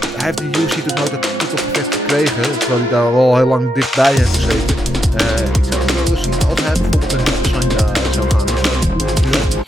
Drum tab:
CC |------------------------------------------------|------------------------------------------------|------------------------------------------------|x-----------------------------------------------|
HH |x-----x-----x-----x-----x-----x-----x-----x-----|x-----x-----x-----x-----x-----x-----x-----x-----|------------------------------------------------|x-----x-----x-----x-----x-----x--x--x-----x--x--|
SH |------------------------------------------------|---x--x--------x--x--------x--x--------x--x-----|------------------------------------------------|---x--x--------x--x--------x--x--------x--x-----|
SD |o-----------------o-----o--------o--------o-----|o-----o-----o-----o-----o-----o-----o-----o-----|------------------------------------o---o---o---|---o--o--o--o-----o--o-----o--------o--o--------|
BD |o-----------o-----------o-----------o-----------|o-----------o-----------o-----------o-----------|------------------------------------------------|o-----------------o-----------o-----------------|

CC |------------------------------------------------|------------------------------------------------|------------------------------------------------|
HH |x-----x-----x-----x-----x-----x-----x-----x-----|x-----x-----x-----x-----x-----x--x--x-----x--x--|x-----x-----x-----x-----x-----x-----x-----x-----|
SH |---x--x--------x--x--------x--x--------x--x-----|---x--x--------x--x--------x--x--------x--x-----|---x--x--------x--x--------x--x--------x--x-----|
SD |------o--o--o--o-----------o--o--o--o-----------|---o--o--o--o-----o--o-----o--------o--o--------|------o--o--o--o-----------o--o--o--o-----------|
BD |o-----------------o-----------o--------o--------|o-----------------o-----------o-----------------|o-----------------o-----------o--------o--------|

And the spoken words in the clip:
hij heeft in UFC natuurlijk nooit dat titelgevecht gekregen. Terwijl hij daar wel heel lang dichtbij heeft gezeten. Eh, ik zou het wel zien. Als hij bijvoorbeeld tegen Adesanya zou gaan, hoe zou hij het doen? Ik Ja, weet niet.